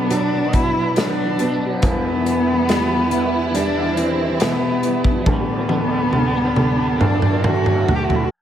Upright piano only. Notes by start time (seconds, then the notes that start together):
Already playing: B1 B2 F#3
0.10 F#3
0.54 B2
0.97 F#3
1.40 B2
1.83 E1 E2
2.26 E3
2.68 G3
3.11 E3
3.54 G3
3.97 E3
4.40 B2
4.84 E3
5.26 D1 D2
5.69 D3
6.13 D2
6.57 D3
7.00 D1 D2
7.45 D3
7.88 A3